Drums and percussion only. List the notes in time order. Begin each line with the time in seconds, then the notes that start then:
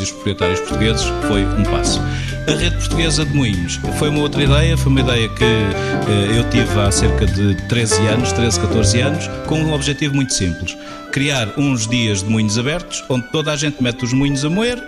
0.70 ride
1.02 hi-hat pedal, ride
1.22 ride
1.33 ride
1.65 hi-hat pedal, ride
1.85 snare, ride
1.96 ride
2.28 hi-hat pedal, ride
2.48 ride
2.59 ride
2.91 hi-hat pedal, ride
3.10 ride
3.22 ride
3.53 hi-hat pedal, ride
3.73 ride
3.84 ride
4.16 hi-hat pedal, ride
4.35 ride
4.46 ride
4.77 hi-hat pedal, ride
4.97 ride
5.08 ride
5.40 hi-hat pedal, ride
5.60 ride
5.71 ride
6.02 hi-hat pedal, ride
6.22 ride
6.33 ride
6.65 hi-hat pedal, ride
6.85 kick, ride
7.27 hi-hat pedal, ride
7.58 ride
7.77 snare
7.89 hi-hat pedal, ride
8.09 ride
8.20 ride
8.51 hi-hat pedal, ride
8.71 ride
8.83 ride
9.14 hi-hat pedal, ride
9.34 ride
9.44 ride
9.64 snare
9.76 hi-hat pedal, ride
9.96 ride
10.07 ride
10.37 hi-hat pedal, ride
10.57 ride